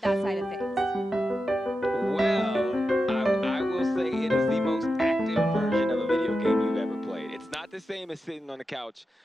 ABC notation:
X:1
M:6/8
L:1/16
Q:3/8=56
K:Dmix
V:1 name="Grand piano"
d4 f2 e2 d2 B2 | e2 d2 c2 d6 | [K:Am] c4 e2 d2 c2 B2 | A6 z6 |]
V:2 name="Grand piano"
G, G, G B, G G, G, B, G B, G G, | G, A, F C F A, G, C F C F A, | [K:Am] C, A, E C E A, E, ^G, E B, E G, | [A,CE]6 z6 |]